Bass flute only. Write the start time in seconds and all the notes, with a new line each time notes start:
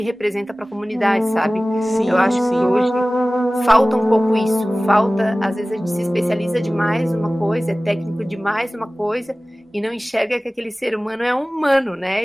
0.91 B3
1.01 A3
1.42 A3
2.03 B3
3.79 A3
4.64 G3
5.79 F3
6.57 E3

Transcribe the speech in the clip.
representa para a comunidade, sabe? Sim, Eu acho sim. que hoje falta um pouco isso. Falta, às vezes a gente se especializa demais numa coisa, é técnico demais numa coisa e não enxerga que aquele ser humano é um humano, né?